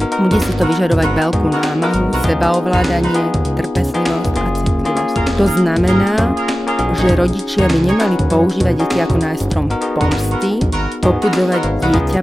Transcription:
0.00 B3 D#4 F#4 A#4, closed hi-hat
0.11 B3 D#4 F#4 A#4, closed hi-hat
0.31 F#1 B3 F#4 A#4, kick, closed hi-hat
0.42 G#1, snare, clap, closed hi-hat
0.61 B3 F#4 A#4, closed hi-hat
0.72 closed hi-hat
0.91 B1, kick, closed hi-hat
1.02 G#1 B3 F#4 A#4, closed hi-hat
1.22 closed hi-hat
1.33 G#2 B3 D#4 F#4 G#4, kick, closed hi-hat
1.52 B3 F#4 A#4, closed hi-hat
1.63 snare, clap, closed hi-hat
1.82 B3 D#4 F#4 A#4, closed hi-hat
1.94 G#1, closed hi-hat
2.12 C2 B3 F#4 A#4, closed hi-hat
2.24 C#2 B3 D#4 F4 G#4, kick, closed hi-hat
2.43 closed hi-hat
2.54 closed hi-hat
2.73 B1 D#4 F4 B4, kick, closed hi-hat
2.84 C#2, snare, clap, closed hi-hat
3.03 D#4 F4 B4, closed hi-hat
3.14 B3 D#4 F4 G#4, closed hi-hat
3.34 D#2, kick, closed hi-hat
3.45 C#2, closed hi-hat
3.64 closed hi-hat
3.75 C#3, kick, closed hi-hat
3.94 B3 D#4 F4 G#4, closed hi-hat
4.05 C#2, snare, clap, closed hi-hat
4.25 C#2, kick, closed hi-hat
4.35 F#1 A#3 C#4 F4 G#4, closed hi-hat
4.55 closed hi-hat
4.66 kick, closed hi-hat
4.85 A#3 C#4 F4 G#4, closed hi-hat
4.96 A#3 C#4 F4 G#4, closed hi-hat
5.15 F#1 F4 G#4 A#4, kick, closed hi-hat
5.27 F1, snare, clap, closed hi-hat
5.46 F4 G#4 A#4, closed hi-hat
5.57 closed hi-hat
5.76 F#1, kick, closed hi-hat
5.87 G#1 F4 G#4 A#4, closed hi-hat
6.07 closed hi-hat
6.17 F#2 A#3 C#4 F4 G#4, kick, closed hi-hat
6.37 F4 G#4 A#4, closed hi-hat
6.48 snare, clap, closed hi-hat
6.67 A#3 C#4 F4 G#4 A#4, closed hi-hat
6.78 B1 C#4 D#4 F#4 G#4, closed hi-hat
6.97 A#1 D#4 G#4 C#5, closed hi-hat
7.09 B1, kick, closed hi-hat
7.28 closed hi-hat
7.39 closed hi-hat
7.58 D#2 D#4 G#4 C#5, kick, closed hi-hat
7.70 C#2, snare, clap, closed hi-hat
7.88 D#4 G#4 C#5, closed hi-hat
8.00 C#4 D#4 F#4 B4, snare, closed hi-hat
8.19 D#2, kick, closed hi-hat
8.30 F#2, closed hi-hat
8.49 closed hi-hat
8.60 B2, kick, closed hi-hat
8.79 C#4 D#4 F#4 G#4, closed hi-hat
8.90 B1, snare, clap, closed hi-hat
9.10 B1, kick, closed hi-hat
9.21 closed hi-hat
9.40 G1, closed hi-hat
9.51 G#1, kick, closed hi-hat
9.70 B3 D#4 F#4 A#4, closed hi-hat
9.81 B3 D#4 F#4 G#4, closed hi-hat
10.00 F#1 B3 F#4 A#4, kick, closed hi-hat
10.12 G#1, snare, clap, closed hi-hat
10.31 B3 F#4 A#4, closed hi-hat
10.42 closed hi-hat
10.61 B1, kick, closed hi-hat
10.72 G#1 B3 F#4 A#4, closed hi-hat
10.92 closed hi-hat
11.03 G#2 B3 D#4 F#4 G#4, kick, closed hi-hat
11.22 B3 F#4 A#4, closed hi-hat
11.33 A#4 C#5, snare, clap, closed hi-hat
11.52 B3 F#4 A#4 B4 D#5, closed hi-hat
11.63 G#1 C#5 F5, closed hi-hat
11.82 C2 B3 F#4 A#4 D#5 F#5, closed hi-hat
11.93 C#2 B3 D#4 F4 G#4, kick, closed hi-hat
12.13 closed hi-hat

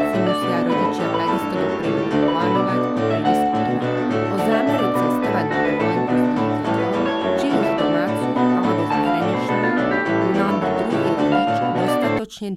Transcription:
Already playing: D3 A3
0.00 D4 F#4 A4 E5
0.13 A2 D3 A3 D4 F#4 A4
0.26 D4 F#4 A4 D5
0.41 B2 D3 A3 B3 D4 F#4 A4
0.56 D4 F#4 A4
0.70 G#1 D3 A3 D4 F#4 A4 B4
0.84 D4 F#4 A4
0.97 A1 A2 E3 G3 C#4 G4 A4
1.12 G3 C#4 G4 A4 B4
1.26 E2 A2 E3 G3 C#4 G4 A4
1.40 G2 C#4 G4 A4
1.45 G3
1.54 F#2 A2 F#3 G3 C#4 G4
1.58 A4
1.69 G3 C#4 G4 A4
1.83 C#2 A2 E3 G3 C#4 G4 A4
1.97 G3 C#4 G4 A4
2.11 D2 D3 A3 D4 F#4 A4
2.23 A4 D5
2.27 D4 F#4 B4
2.40 A2 D3 A3 D4 F#4 A4 B4
2.53 B2 D4 F#4 A4 D5
2.68 B2 D3 A3 B3 D4 F#4 A4
2.81 D4 F#4 A4
2.95 A2 D3 A3 D4 F#4 A4
3.10 D4 F#4 A4 E5
3.24 D2 D3 A3 D4 F#4 A4 F#5
3.39 D4 F#4 A4
3.53 A2 D3 A3 D4 F#4 A4
3.66 B2 F#4 A4
3.71 D4
3.80 B2 D3 A3 B3 D4 F#4
3.84 A4
3.97 D4 F#4 A4
4.09 A2 D3 A3 D4 F#4 A4
4.25 D4 F#4 A4
4.38 D2 D3 A3 D4 F#4 A4 D5 F#5 A5
4.51 D4 F#4 A4 D5 E5 F#5 A5
4.66 A2 D3 A3 D4 F#4 A4 D5 F#5 A5
4.74 E5
4.79 B2 F#4 A4 D5 F#5 A5
4.84 D4
4.94 B2 D3 A3 B3 D4 F#4 A4 D5 F#5 B5
5.07 F#4 A4 D5 F#5 B5
5.13 D4
5.22 A2 D3 A3 D4 F#4 A4 B4 D5 F#5 A5
5.36 F#4 A4 D5 F#5 A5
5.40 D4
5.50 D2 D3 A3 D4 F#4 A4 D5 F#5 A5
5.64 D4 F#4 A4 B4 D5 F#5 A5
5.78 A2 D3 A3 D4 F#4 A4 D5 F#5 A5
5.93 B2 D4 F#4 A4 D5 F#5 A5
6.06 B2 D3 A3 B3 D4 F#4 A4 D5 F#5 A5
6.21 F#4 A4 D5 F#5 A5
6.26 D4
6.36 A2 D3 A3 D4 F#4 A4 D5 F#5 B5
6.50 D4 F#4 A4 D5 F#5 A5
6.64 A1 A2 E3 G3 C#4 G4 A4 C#5 E5 A5
6.78 G3 C#4 G4 A4 B4 C#5 E5 F#5
6.93 E2 A2 E3 G3 C#4 G4 A4 C#5 E5 A5
7.06 G3 C#4 G4 A4 C#5 E5 A5
7.19 F#2 A2 F#3 G3 C#4 G4 A4 C#5 E5 A5
7.35 G3 C#4 G4 A4 C#5 E5 F#5
7.49 C#2 A2 E3 G3 C#4 G4 A4 C#5 E5 F#5
7.63 G3 C#4 G4 A4 C#5 E5 A5
7.78 D2 D3 A3 D4 F#4 A4 D5 F#5 A5
7.92 D4 F#4 A4 D5 F#5 A5
8.07 A2 D3 A3 D4 F#4 A4 D5 F#5 B5
8.20 B2 D4 F#4 A4 D5 F#5 A5
8.35 B2 D3 A3 B3 D4 F#4 D5 F#5 B5
8.39 A4
8.49 D4 F#4 A4 D5 F#5 A5
8.63 A2 D3 A3 D4 F#4 A4 D5 F#5 B5
8.77 D4 F#4 A4 D5 F#5 B5
8.91 D2 D3 A3 D4 F#4 A4 D5 F#5 A5
9.05 D4 F#4 A4 D5 F5 F#5 B5
9.19 A2 D3 A3 D4 F#4 A4 D5 F#5 A5
9.33 B2 F#4 A4 C5 D5 F#5 B5
9.38 D4
9.48 B2 D3 A3 B3 D4 F#4 A4 D5 F#5 B5
9.52 A4
9.62 D4 F4 F#4 A4 D5 F#5 B5
9.76 B1 D3 A3 D4 F#4 A4 D5 F#5 A5
9.91 D4 F#4 G4 A4 D5 F#5 B5
10.05 A1 A2 E3 G3 C#4 G4 A4 C#5 E5 A5
10.19 C#4 G4 A4 C#5 E5 B5
10.23 G3
10.33 E2 A2 E3 G3 C#4 G4 A4 C#5 E5 G5
10.47 G2 C#4 G4 A4 C#5 E5 B5
10.52 G3
10.61 F#2 A2 F#3 G3 C#4 C#5 E5 F#5
10.65 G4 A4
10.75 G3 C#4 G4 A4 C#5 E5 G5
10.90 C#2 A2 E3 G3 C#4 G4 A4 C#5 E5 G5
11.03 G3 C#4 G4 A4 C#5 E5 A5
11.16 D2 D3 A3 D4 F#4 D5 F#5 A5
11.20 A4
11.32 D4 F#4 A4 D5 F5 F#5 B5
11.46 A2 D3 A3 D4 F#4 A4 D5 F#5 A5
11.61 B2 D4 F#4 A4 D5 F#5 B5
11.74 B2 D3 A3 B3 D4 D5 F#5 A5
11.78 F#4 A4
11.88 F#4 A4 D5 F#5
11.92 D4
12.02 A2 D3 A3 D4 F#4 A4 C5 D5 F#5 A5

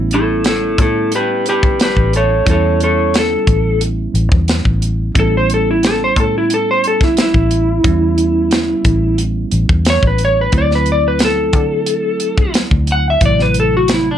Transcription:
Already playing: A1 G3 B3 C#4 E4
0.11 E4 A4, closed hi-hat
0.44 E4 A4, snare, closed hi-hat
0.78 A2 E4 A4, kick, closed hi-hat
1.12 G4, closed hi-hat
1.16 B4
1.46 G4 B4, closed hi-hat
1.63 A1, kick
1.80 G4 B4, snare, closed hi-hat
1.96 A1, kick
2.13 A4 C#5, closed hi-hat
2.46 E2 G3 B3 C#4 E4, kick, closed hi-hat
2.50 A4 C#5
2.80 A4 C#5, closed hi-hat
3.14 snare, closed hi-hat
3.19 A4
3.47 A1, kick, closed hi-hat
3.81 closed hi-hat
4.14 A1, closed hi-hat
4.32 E2, kick
4.48 snare, closed hi-hat
4.65 A1, kick
4.82 closed hi-hat
5.15 A1 G3 B3 C#4 E4, kick, closed hi-hat
5.20 A4
5.37 C5
5.50 closed hi-hat
5.54 A4
5.71 E4
5.83 A4, snare, closed hi-hat
6.04 C5
6.16 A2 A4, kick, closed hi-hat
6.38 E4
6.50 A4, closed hi-hat
6.71 C5
6.84 A4, closed hi-hat
7.00 A1 E4, kick, snare
7.17 E4, snare, closed hi-hat
7.34 A1, kick
7.51 closed hi-hat
7.84 E2 G3 B3 C#4 E4, kick, closed hi-hat
8.18 closed hi-hat
8.51 snare, closed hi-hat
8.85 A1, kick, closed hi-hat
9.18 closed hi-hat
9.51 A1, closed hi-hat
9.69 E2, kick
9.85 snare, closed hi-hat
9.90 C#5
10.03 A1, kick
10.07 B4
10.18 closed hi-hat
10.25 C#5
10.41 B4
10.52 D2 F#3 A3 C4 E4, kick, closed hi-hat
10.58 D5
10.71 snare
10.75 B4
10.86 closed hi-hat
10.92 D5
11.08 B4
11.19 snare, closed hi-hat
11.25 A4
11.53 D3, kick, closed hi-hat
11.86 closed hi-hat
12.20 closed hi-hat
12.37 D2, kick
12.54 snare, closed hi-hat
12.71 D2, kick
12.87 closed hi-hat
12.92 F#5
13.10 E5
13.21 A1 C3 F#3 A3 E4, kick, closed hi-hat
13.26 D5
13.39 B4, snare
13.54 closed hi-hat
13.60 A4
13.77 F#4
13.88 snare, closed hi-hat
13.94 E4
14.11 D4

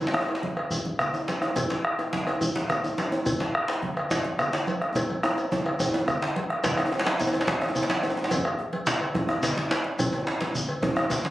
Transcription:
0.00 cowbell, high conga
0.07 djembe slap
0.14 bombo rim, djembe tone
0.21 djembe tone
0.28 cowbell, djembe slap
0.35 djembe slap
0.43 djembe tone, high conga, djembe bass, low conga
0.57 bombo rim, cowbell, djembe slap
0.71 bombo rim, bombo low, cowbell, shekere
0.85 djembe slap, high conga
0.99 bombo rim, cowbell, djembe bass, low conga, shekere
1.14 djembe tone, shekere
1.28 bombo rim, cowbell, djembe slap, high conga, shekere
1.42 bombo rim, djembe slap, djembe tone
1.56 bombo low, cowbell, djembe tone, low conga, djembe bass, shekere
1.70 cowbell, djembe slap, high conga
1.85 bombo rim
1.99 cowbell, djembe slap, djembe tone
2.13 djembe slap, high conga, djembe tone, low conga, djembe bass
2.27 bombo rim, cowbell, djembe slap, djembe tone
2.41 bombo rim, bombo low, cowbell, djembe bass, shekere
2.55 djembe slap, high conga
2.69 bombo rim, cowbell, djembe tone, low conga, djembe bass, shekere
2.84 djembe tone, shekere
2.98 bombo rim, cowbell, djembe slap, high conga, shekere
3.12 djembe slap, djembe tone
3.26 bombo low, cowbell, djembe tone, low conga, djembe bass, shekere
3.40 cowbell, djembe slap, high conga
3.55 bombo rim
3.68 cowbell, djembe slap
3.82 djembe tone, high conga, djembe bass, low conga
3.97 bombo rim, cowbell, djembe slap
4.11 bombo rim, bombo low, cowbell, djembe slap, shekere
4.24 djembe slap, high conga
4.39 bombo rim, cowbell, djembe tone, low conga, shekere
4.53 djembe slap, shekere
4.67 bombo rim, cowbell, high conga, shekere
4.82 bombo rim, djembe slap
4.95 bombo low, cowbell, djembe slap, djembe tone, djembe bass, low conga, shekere
5.09 cowbell, djembe slap, high conga
5.23 bombo rim, djembe tone
5.38 cowbell, djembe slap, shekere
5.52 djembe slap, high conga, djembe tone, low conga, djembe bass, shekere
5.66 bombo rim, cowbell
5.80 bombo low, cowbell, djembe tone, shekere
5.94 bombo rim, djembe slap, djembe tone
6.08 bombo rim, cowbell, djembe slap, high conga, djembe tone, low conga, djembe bass, shekere
6.22 djembe slap
6.36 bombo rim, cowbell, high conga
6.50 bombo rim, djembe slap
6.64 bombo low, cowbell, djembe slap, high conga, low conga, djembe bass, shekere
6.77 bombo rim, cowbell, high conga, djembe tone
6.85 djembe tone
6.92 djembe slap, djembe tone
6.99 djembe slap
7.05 cowbell, djembe slap, high conga
7.19 djembe tone, low conga, djembe bass, shekere
7.27 djembe tone
7.33 cowbell, high conga, djembe tone
7.41 djembe slap
7.47 bombo rim, bombo low, cowbell, djembe slap, high conga, djembe tone
7.62 bombo rim, djembe slap, djembe tone
7.69 djembe tone
7.75 cowbell, high conga, djembe tone, low conga, djembe bass, shekere
7.83 djembe slap
7.89 djembe slap, high conga
8.03 bombo rim, cowbell, djembe slap, djembe tone, high conga, shekere
8.10 djembe tone
8.17 djembe slap, djembe tone
8.24 djembe slap
8.31 bombo low, cowbell, djembe slap, high conga, djembe bass, low conga, shekere
8.45 bombo rim, cowbell, high conga
8.59 djembe slap, djembe tone
8.73 cowbell, djembe slap, high conga
8.87 bombo rim, djembe slap, low conga, djembe bass, shekere
9.01 cowbell, high conga
9.15 bombo rim, bombo low, cowbell, high conga, djembe tone
9.29 bombo rim, djembe slap, djembe tone
9.42 cowbell, djembe slap, high conga, djembe bass, low conga, shekere
9.57 djembe slap, high conga
9.71 bombo rim, cowbell, djembe slap, djembe tone, high conga, shekere
9.84 djembe slap
9.98 bombo low, cowbell, djembe slap, high conga, djembe tone, djembe bass, low conga, shekere
10.13 cowbell, djembe tone, high conga
10.27 djembe slap, djembe tone
10.41 cowbell, djembe slap, high conga
10.55 bombo rim, djembe bass, low conga, shekere
10.69 cowbell, high conga
10.82 bombo rim, bombo low, cowbell, high conga, djembe tone
10.96 bombo rim, djembe slap, djembe tone
11.10 cowbell, djembe slap, high conga, low conga, djembe bass, shekere
11.24 djembe slap, high conga

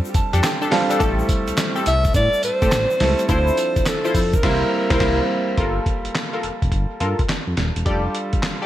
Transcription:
Already playing: G3 C4 D4 F4 A4
0.05 shaker
0.14 F2 A5, kick, closed hi-hat, tambourine, shaker
0.33 F2 D4 G4 A4, closed hi-hat, shaker
0.43 G5, snare, clap, closed hi-hat, tambourine, shaker
0.61 D4 G4 A4, shaker
0.71 G3 C4 D4 F4 A4 F5, snare, open hi-hat, tambourine
0.90 D4 G4 A4, closed hi-hat, shaker
0.99 A1 G3 A3 C4 E4 G4 A4, kick, closed hi-hat, shaker
1.19 shaker
1.29 kick, closed hi-hat, tambourine, shaker
1.47 C2, closed hi-hat, shaker
1.57 snare, clap, closed hi-hat, tambourine, shaker
1.75 C4 G4 A4, shaker
1.86 C2 E5, closed hi-hat, tambourine, shaker
2.05 kick, closed hi-hat, shaker
2.14 A2 D5, kick, closed hi-hat, tambourine, shaker
2.33 shaker
2.43 A2 C5, closed hi-hat, tambourine, shaker
2.62 A2 C4 G4 A4, kick, closed hi-hat, shaker
2.71 A1, snare, clap, closed hi-hat, tambourine, shaker
2.90 shaker
3.00 C#2 G3 A3 C4 E4 A4, snare, open hi-hat, tambourine
3.19 closed hi-hat, shaker
3.28 D2 F3 C4 D4 E4 F4 A4 C5, kick, closed hi-hat, shaker
3.48 shaker
3.57 closed hi-hat, tambourine, shaker
3.76 F2, kick, closed hi-hat, shaker
3.86 A4, snare, clap, closed hi-hat, tambourine, shaker
4.04 E4 F4 C5, shaker
4.15 F2, kick, open hi-hat, tambourine, shaker
4.33 A#4, kick, closed hi-hat, shaker
4.43 C2 G3 A#3 C4 E4 A#4 C5, kick, snare, crash
4.51 A#4
4.90 C2 G3 A#3 C4 E4 A#4 C5, kick, snare
4.98 C2 G3 A#3 C4 E4 A#4 C5, kick, snare, crash
5.57 G1 G3 A#3 F4 A4 A#4, kick, closed hi-hat
5.86 kick, closed hi-hat
6.05 F1, closed hi-hat
6.15 snare, clap, closed hi-hat
6.33 F4 A4 A#4
6.43 F1, closed hi-hat
6.62 F1, kick, closed hi-hat
6.72 G1, kick, closed hi-hat
7.00 G2 F4 A4 A#4, closed hi-hat
7.19 kick, closed hi-hat
7.29 snare, clap, closed hi-hat
7.47 F2
7.57 D#1, snare, closed hi-hat
7.76 E1, closed hi-hat
7.85 F1 G3 D4 F4 G4 A4 D5, kick, closed hi-hat
8.15 closed hi-hat
8.33 G1, kick, closed hi-hat
8.43 snare, clap, closed hi-hat
8.62 G4 A4

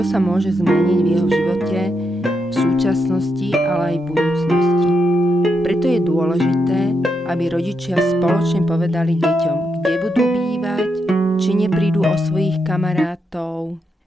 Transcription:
Already playing: G2 D#4 G4
0.66 G2 C#4 F4 A#4
1.31 A#4
1.61 G#2
2.24 A#2 C5
2.56 C3 C4 E4
3.53 D3 D5
4.17 E3 A#4
4.50 F3 G4
5.45 G#4
6.40 C3
7.05 C5
7.96 F3 D5
8.28 E3 E4 G#4
9.23 E4 E5
9.85 C#5
10.16 B3 B4
10.78 G#4
11.09 F#3
11.72 E3
12.03 D#3 D#5
12.98 D#4

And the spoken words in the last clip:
sa môže zmeniť v jeho živote v súčasnosti, ale aj v budúcnosti. Preto je dôležité, aby rodičia spoločne povedali deťom, kde budú bývať, či neprídu o svojich kamarátov,